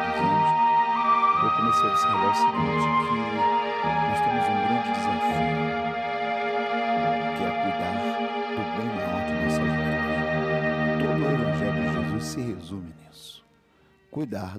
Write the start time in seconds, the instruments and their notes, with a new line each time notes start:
Already playing: viola section A#3, violin section G4 D#5, flute G5
0.17 cello section D#2, flute A#5
0.56 viola section A#3, violin section G4 D#5
0.96 flute D6
1.37 cello section D#2, flute D#6
1.74 viola section A#3, violin section G4 D#5
2.14 flute A#5
2.53 double bass section D#2, cello section D#2, viola section A#3, violin section G#4 D5, flute C6
2.94 viola section A#3, violin section G#4 D5
3.38 flute A#5
3.83 cello section D#2, flute G#5
4.30 viola section A#3, violin section G#4 D5, flute G5
4.79 flute G#5
5.31 cello section D#2, flute F5
5.84 viola section A#3, violin section G#4 D5
6.99 cello section D#2
7.59 viola section A#3, violin section D5
7.63 violin section G#4
8.94 double bass section D#2, cello section D#2, viola section A#3, flute D#5, violin section D#5
8.98 violin section G4